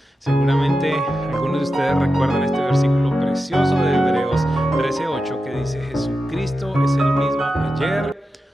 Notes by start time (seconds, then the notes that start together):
0.26 C#2 C#3 G#4 G#5
0.50 A#4 A#5
0.68 F3 G#3 C#4 G#4 G#5
0.92 C#5 G#5 C#6
1.07 G#1 G#2
1.33 C5 C6
1.48 F3 G#3 C#4
1.73 A#4 F#5 A#5
1.88 F#1 F#2
2.14 A#4 A#5
2.29 F#3 A#3 C#4 G#4 G#5
2.53 F#4 C#5 F#5
2.70 C#2 C#3
3.11 F#3 A#3 C#4
3.52 F#1 F#2 F#4 F#5
3.76 G#4 G#5
3.92 F#3 A3 C#4 F#4 F#5
4.16 C5 C6
4.31 D#1 D#2 A#4 A#5
4.56 C#5 C#6
4.71 G3 C#4 D#4 C5 C6
4.96 A#4 A#5
5.12 G#2 C4 G#4 D#5 G#5
5.53 C2
5.94 A#1
6.34 C2
6.74 C#2 C#3 C#5 C#6
7.00 D#5 D#6
7.15 G#3 C#4 F4 C#5 C#6
7.39 F#5 D#6 F#6
7.55 D#1 D#2
7.81 F5 F6
7.97 G#3 C4 G#4